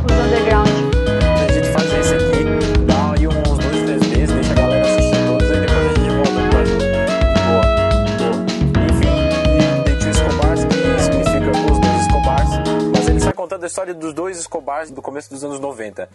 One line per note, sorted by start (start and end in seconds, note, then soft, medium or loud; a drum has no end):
0.08 0.31 C#2 loud
0.08 1.14 E3 medium
0.08 1.14 C#4 medium
0.08 1.14 D#4 medium
0.08 0.20 E4 loud
0.08 0.94 G#4 medium
0.08 1.14 B4 medium
0.08 0.20 E5 loud
0.08 muted clean electric guitar stroke soft
0.08 kick loud
0.08 crash medium
0.22 0.35 B3 medium
0.22 0.36 E4 medium
0.22 0.36 G#4 medium
0.22 0.37 D#5 medium
0.22 closed hi-hat soft
0.36 0.53 B3 medium
0.36 0.48 C#4 medium
0.36 0.51 E4 medium
0.36 0.50 G#4 medium
0.36 0.48 C#5 medium
0.36 0.50 D#5 medium
0.36 closed hi-hat medium
0.50 0.62 C#2 loud
0.50 muted clean electric guitar stroke soft
0.50 kick medium
0.50 closed hi-hat soft
0.64 0.87 C#3 loud
0.64 0.85 B3 medium
0.64 0.78 E4 medium
0.64 0.78 G#4 medium
0.64 0.77 D#5 medium
0.64 snare loud
0.78 muted clean electric guitar stroke soft
0.92 1.22 B4 medium
0.92 muted clean electric guitar stroke soft
0.92 kick medium
0.92 closed hi-hat medium
1.06 1.18 G#2 medium
1.06 1.20 B3 soft
1.06 1.20 E4 medium
1.06 1.21 G#4 medium
1.06 1.21 D#5 medium
1.06 closed hi-hat medium
1.21 1.43 E2 medium
1.21 1.41 B3 medium
1.21 1.43 B3 medium
1.21 1.35 E4 medium
1.21 1.34 G#4 medium
1.21 1.43 B4 loud
1.21 1.49 D#5 loud
1.21 1.34 D#5 medium
1.21 kick medium
1.21 closed hi-hat loud
1.35 muted clean electric guitar stroke soft
1.35 snare soft
1.35 closed hi-hat soft
1.48 1.71 B1 medium
1.48 1.55 D#3 medium
1.48 2.01 C#4 medium
1.48 2.02 D#4 medium
1.48 2.02 B4 medium
1.48 1.78 C#5 medium
1.48 muted clean electric guitar stroke soft
1.48 kick loud
1.48 closed hi-hat medium
1.55 2.04 E3 medium
1.62 1.75 B3 soft
1.62 1.75 E4 medium
1.62 1.76 G#4 medium
1.62 1.76 D#5 medium
1.62 closed hi-hat soft
1.76 2.32 B4 loud
1.76 muted clean electric guitar stroke soft
1.76 snare loud
1.90 2.02 E1 medium
1.90 2.13 G#3 medium
1.90 2.03 B3 medium
1.90 2.03 E4 medium
1.90 2.04 G#4 medium
1.90 2.13 G#4 medium
1.90 2.04 D#5 medium
1.90 closed hi-hat soft
2.04 2.16 E1 medium
2.04 2.31 E3 medium
2.04 2.25 B3 medium
2.04 2.31 C#4 medium
2.04 2.31 D#4 medium
2.04 2.18 E4 medium
2.04 2.17 G#4 medium
2.04 2.31 B4 medium
2.04 2.17 D#5 loud
2.04 closed hi-hat medium
2.18 2.30 F1 medium
2.18 muted clean electric guitar stroke soft
2.18 closed hi-hat medium
2.32 2.55 F#1 loud
2.32 3.38 E3 medium
2.32 3.38 A#3 medium
2.32 3.38 D#4 medium
2.32 3.38 G#4 medium
2.32 2.85 A#4 medium
2.32 muted clean electric guitar stroke soft
2.32 closed hi-hat medium
2.46 2.59 A#3 medium
2.46 2.59 E4 medium
2.46 2.60 G#4 medium
2.46 2.60 D#5 medium
2.60 2.90 F#1 medium
2.60 2.76 A#3 medium
2.60 2.74 E4 medium
2.60 2.74 G#4 medium
2.60 2.73 D#5 medium
2.60 snare soft
2.60 closed hi-hat medium
2.74 muted clean electric guitar stroke soft
2.74 kick medium
2.74 closed hi-hat soft
2.88 3.11 F#2 loud
2.88 3.09 A#3 medium
2.88 3.02 E4 medium
2.88 3.01 G#4 medium
2.88 3.01 D#5 medium
2.88 snare loud
3.02 muted clean electric guitar stroke soft
3.16 muted clean electric guitar stroke soft
3.16 kick medium
3.16 closed hi-hat medium
3.30 3.42 C#2 medium
3.30 3.43 A#3 medium
3.30 3.44 E4 medium
3.30 3.44 G#4 medium
3.30 3.44 D#5 medium
3.30 closed hi-hat medium
3.44 3.67 C#2 medium
3.44 muted clean electric guitar stroke soft
3.44 kick medium
3.44 closed hi-hat loud
3.58 3.71 A#3 medium
3.58 3.71 E4 medium
3.58 3.72 G#4 medium
3.58 3.72 D#5 medium
3.58 snare soft
3.72 4.25 E3 medium
3.72 3.93 A#3 medium
3.72 4.25 A#3 medium
3.72 4.25 D#4 medium
3.72 3.86 E4 medium
3.72 3.85 G#4 medium
3.72 4.26 G#4 loud
3.72 3.85 D#5 medium
3.72 closed hi-hat medium
3.86 muted clean electric guitar stroke soft
3.86 closed hi-hat soft
4.00 muted clean electric guitar stroke soft
4.00 snare loud
4.14 4.26 D#2 medium
4.14 muted clean electric guitar stroke soft
4.14 kick medium
4.14 closed hi-hat soft
4.28 4.39 A1 medium
4.28 4.54 E3 medium
4.28 4.42 A#3 medium
4.28 4.55 A#3 medium
4.28 4.55 D#4 medium
4.28 4.42 E4 medium
4.28 4.41 G#4 medium
4.28 4.55 G#4 loud
4.28 4.41 D#5 medium
4.28 closed hi-hat medium
4.42 4.53 A#1 medium
4.42 4.56 A#3 medium
4.42 4.56 E4 soft
4.42 4.55 G#4 medium
4.42 4.56 D#5 medium
4.42 snare soft
4.42 closed hi-hat medium
4.56 4.79 B1 loud
4.56 5.61 F#3 medium
4.56 5.61 B3 medium
4.56 4.67 D#4 loud
4.56 5.62 D#4 medium
4.56 4.63 F#4 medium
4.56 4.67 D#5 loud
4.56 5.37 D#5 loud
4.56 muted clean electric guitar stroke soft
4.56 kick loud
4.56 closed hi-hat medium
4.64 5.65 G#4 medium
4.70 4.83 D#4 medium
4.70 4.83 G#4 medium
4.70 4.84 B4 medium
4.70 4.84 D#5 medium
4.70 closed hi-hat soft
4.84 4.95 C#4 medium
4.84 5.00 D#4 medium
4.84 4.98 G#4 medium
4.84 4.98 B4 medium
4.84 4.95 C#5 medium
4.84 4.97 D#5 medium
4.84 snare soft
4.84 closed hi-hat medium
4.98 5.09 B1 loud
4.98 muted clean electric guitar stroke soft
4.98 kick medium
4.98 closed hi-hat soft
5.12 5.34 B2 loud
5.12 5.33 D#4 medium
5.12 5.26 G#4 medium
5.12 5.26 B4 medium
5.12 5.25 D#5 loud
5.12 snare loud
5.26 muted clean electric guitar stroke soft
5.26 closed hi-hat soft
5.40 5.70 B4 medium
5.40 muted clean electric guitar stroke soft
5.40 kick medium
5.40 closed hi-hat medium
5.54 5.65 F#2 medium
5.54 5.67 D#4 soft
5.54 5.67 G#4 medium
5.54 5.68 B4 medium
5.54 5.68 D#5 medium
5.54 closed hi-hat medium
5.68 5.90 D#2 medium
5.68 5.90 B3 medium
5.68 5.88 D#4 medium
5.68 5.82 G#4 medium
5.68 5.98 A#4 medium
5.68 5.90 B4 loud
5.68 5.81 B4 medium
5.68 5.81 D#5 medium
5.68 kick medium
5.68 closed hi-hat loud
5.82 muted clean electric guitar stroke medium
5.95 6.18 B1 loud
5.95 6.48 F#3 medium
5.95 6.48 B3 medium
5.95 6.49 D#4 medium
5.95 6.26 G#4 medium
5.95 6.49 G#4 medium
5.95 muted clean electric guitar stroke soft
5.95 kick loud
5.95 closed hi-hat medium
6.09 6.22 D#4 medium
6.09 6.23 G#4 medium
6.09 6.23 B4 medium
6.09 6.23 D#5 medium
6.09 closed hi-hat soft
6.24 6.54 F#4 medium
6.24 muted clean electric guitar stroke soft
6.24 snare loud
6.37 6.49 E1 medium
6.37 6.60 G#3 medium
6.37 6.51 D#4 soft
6.37 6.60 G#4 loud
6.37 6.51 G#4 soft
6.37 6.52 B4 medium
6.37 6.53 D#5 medium
6.51 6.63 F#1 medium
6.51 7.56 F#3 medium
6.51 7.56 A#3 medium
6.51 6.72 C#4 medium
6.51 7.57 E4 medium
6.51 6.66 G#4 medium
6.51 7.57 G#4 medium
6.51 6.82 A#4 loud
6.51 6.65 A#4 medium
6.51 6.64 E5 medium
6.51 kick loud
6.51 closed hi-hat medium
6.65 6.79 F1 medium
6.65 muted clean electric guitar stroke soft
6.65 snare soft
6.65 closed hi-hat medium
6.79 7.02 F#1 loud
6.79 7.10 C#5 loud
6.79 muted clean electric guitar stroke soft
6.79 closed hi-hat medium
6.93 7.06 C#4 medium
6.93 7.07 G#4 medium
6.93 7.07 A#4 medium
6.93 7.08 E5 medium
6.93 closed hi-hat soft
7.07 7.23 C#4 medium
7.07 7.21 G#4 medium
7.07 7.21 A#4 medium
7.07 8.76 E5 loud
7.07 7.20 E5 medium
7.07 snare soft
7.07 closed hi-hat medium
7.21 7.33 F#1 medium
7.21 muted clean electric guitar stroke soft
7.21 kick medium
7.21 closed hi-hat soft
7.35 7.57 F#2 loud
7.35 7.56 C#4 medium
7.35 7.50 G#4 medium
7.35 7.49 A#4 medium
7.35 7.48 E5 medium
7.35 snare loud
7.50 muted clean electric guitar stroke medium
7.63 muted clean electric guitar stroke soft
7.63 kick medium
7.63 closed hi-hat medium
7.77 7.88 F#2 medium
7.77 7.90 C#4 medium
7.77 7.90 G#4 medium
7.77 7.91 A#4 medium
7.77 7.91 E5 medium
7.77 closed hi-hat medium
7.91 8.13 G#2 medium
7.91 muted clean electric guitar stroke soft
7.91 kick medium
7.91 closed hi-hat loud
8.05 8.18 C#4 medium
8.05 8.18 G#4 medium
8.05 8.19 A#4 medium
8.05 8.19 E5 medium
8.05 snare soft
8.18 8.71 F#3 medium
8.18 8.72 A#3 medium
8.18 8.40 C#4 medium
8.18 8.72 E4 medium
8.18 8.33 G#4 medium
8.18 8.72 G#4 medium
8.18 8.33 A#4 medium
8.18 8.32 E5 medium
8.18 closed hi-hat medium
8.33 muted clean electric guitar stroke soft
8.33 closed hi-hat soft
8.47 muted clean electric guitar stroke soft
8.47 snare medium
8.61 8.72 C#2 medium
8.61 muted clean electric guitar stroke soft
8.61 high tom medium
8.74 8.86 B1 medium
8.74 9.01 F#3 medium
8.74 9.01 A#3 medium
8.74 8.89 C#4 medium
8.74 9.01 E4 medium
8.74 9.02 F#4 medium
8.74 8.89 G#4 medium
8.74 8.88 A#4 medium
8.74 8.87 E5 medium
8.74 mid tom medium
8.88 9.00 C2 medium
8.88 9.03 C#4 soft
8.88 9.03 G#4 medium
8.88 9.04 A#4 medium
8.88 9.04 E5 medium
8.88 floor tom medium
9.03 9.25 C#2 loud
9.03 10.08 E3 medium
9.03 10.08 C#4 medium
9.03 10.08 D#4 medium
9.03 9.14 E4 medium
9.03 10.08 B4 medium
9.03 9.90 D#5 loud
9.03 9.14 E5 loud
9.03 muted clean electric guitar stroke soft
9.03 kick loud
9.03 splash medium
9.16 9.29 B3 medium
9.16 9.30 E4 medium
9.16 9.30 G#4 medium
9.16 9.31 D#5 medium
9.16 closed hi-hat soft
9.30 9.47 B3 medium
9.30 9.39 C#4 medium
9.30 9.45 E4 medium
9.30 9.44 G#4 medium
9.30 9.39 C#5 medium
9.30 9.43 D#5 medium
9.30 snare soft
9.30 closed hi-hat medium
9.45 9.56 C#2 medium
9.45 muted clean electric guitar stroke soft
9.45 kick medium
9.45 closed hi-hat soft
9.58 9.81 C#3 loud
9.58 9.79 B3 medium
9.58 9.72 E4 medium
9.58 9.72 G#4 loud
9.58 9.71 D#5 loud
9.58 snare loud
9.72 muted clean electric guitar stroke soft
9.86 10.17 B4 medium
9.86 muted clean electric guitar stroke soft
9.86 kick medium
9.86 closed hi-hat medium
10.00 10.12 G#2 medium
10.00 10.13 B3 soft
10.00 10.14 E4 soft
10.00 10.15 G#4 medium
10.00 10.15 D#5 medium
10.00 closed hi-hat medium
10.15 10.37 E2 medium
10.15 10.35 B3 medium
10.15 10.37 B3 medium
10.15 10.29 E4 medium
10.15 10.28 G#4 medium
10.15 10.42 A#4 medium
10.15 10.37 B4 loud
10.15 10.28 D#5 loud
10.15 kick medium
10.15 closed hi-hat medium
10.29 muted clean electric guitar stroke soft
10.29 snare soft
10.29 closed hi-hat soft
10.42 10.65 B1 medium
10.42 10.95 E3 medium
10.42 10.95 C#4 medium
10.42 10.95 D#4 medium
10.42 10.72 G#4 medium
10.42 10.95 A#4 medium
10.42 muted clean electric guitar stroke soft
10.42 kick loud
10.42 closed hi-hat medium
10.56 10.69 B3 soft
10.56 10.70 E4 soft
10.56 10.70 G#4 medium
10.56 10.70 D#5 medium
10.56 closed hi-hat soft
10.70 11.00 B4 loud
10.70 muted clean electric guitar stroke soft
10.70 snare loud
10.84 10.95 E1 medium
10.84 11.07 G#3 medium
10.84 10.97 B3 medium
10.84 10.97 E4 medium
10.84 11.07 G#4 medium
10.84 10.98 G#4 medium
10.84 10.99 D#5 medium
10.84 closed hi-hat soft
10.97 11.09 E1 medium
10.97 11.24 E3 medium
10.97 11.19 B3 medium
10.97 11.24 C#4 medium
10.97 11.25 D#4 medium
10.97 11.12 E4 medium
10.97 11.12 G#4 medium
10.97 11.25 C#5 medium
10.97 11.26 D#5 loud
10.97 11.11 D#5 medium
10.97 closed hi-hat medium
11.12 11.23 F1 medium
11.12 muted clean electric guitar stroke medium
11.12 closed hi-hat medium
11.25 11.48 F#1 loud
11.25 12.31 E3 medium
11.25 12.31 A#3 medium
11.25 12.31 D#4 medium
11.25 12.31 G#4 medium
11.25 11.39 E5 loud
11.25 muted clean electric guitar stroke medium
11.25 closed hi-hat medium
11.40 11.53 E4 medium
11.40 11.53 G#4 medium
11.40 11.54 A#4 medium
11.40 11.54 D#5 medium
11.54 11.70 E4 medium
11.54 11.68 G#4 medium
11.54 11.68 A#4 medium
11.54 11.67 D#5 medium
11.54 13.18 G#5 loud
11.54 snare soft
11.54 closed hi-hat medium
11.68 11.79 F#1 medium
11.68 muted clean electric guitar stroke soft
11.68 kick medium
11.68 closed hi-hat soft
11.82 12.04 F#2 loud
11.82 12.02 E4 medium
11.82 11.96 G#4 medium
11.82 11.95 A#4 medium
11.82 11.95 D#5 loud
11.82 snare loud
11.96 muted clean electric guitar stroke medium
11.96 closed hi-hat soft
12.10 muted clean electric guitar stroke soft
12.10 kick medium
12.10 closed hi-hat medium
12.23 12.35 C#2 medium
12.23 12.36 E4 medium
12.23 12.37 G#4 medium
12.23 12.37 A#4 medium
12.23 12.38 D#5 medium
12.23 closed hi-hat medium
12.37 12.60 C#2 medium
12.37 muted clean electric guitar stroke soft
12.37 kick medium
12.37 closed hi-hat loud
12.51 12.64 E4 soft
12.51 12.65 G#4 medium
12.51 12.65 A#4 medium
12.51 12.66 D#5 medium
12.65 13.18 E3 medium
12.65 13.18 A#3 medium
12.65 13.18 D#4 medium
12.65 12.86 E4 medium
12.65 13.18 G#4 medium
12.65 12.79 G#4 medium
12.65 12.79 A#4 medium
12.65 12.78 D#5 medium
12.65 closed hi-hat medium
12.79 muted clean electric guitar stroke soft
12.79 closed hi-hat soft
12.93 13.20 F#5 medium
12.93 muted clean electric guitar stroke soft
12.93 snare loud
13.07 13.19 D#2 medium
13.07 muted clean electric guitar stroke soft
13.07 kick medium
13.07 closed hi-hat soft
13.21 13.31 A1 medium
13.21 13.31 E3 medium
13.21 13.31 A#3 medium
13.21 13.31 D#4 medium
13.21 13.31 E4 medium
13.21 13.31 G#4 medium
13.21 13.31 G#4 loud
13.21 13.31 A#4 medium
13.21 13.31 D#5 medium
13.21 13.31 A#5 medium
13.21 closed hi-hat medium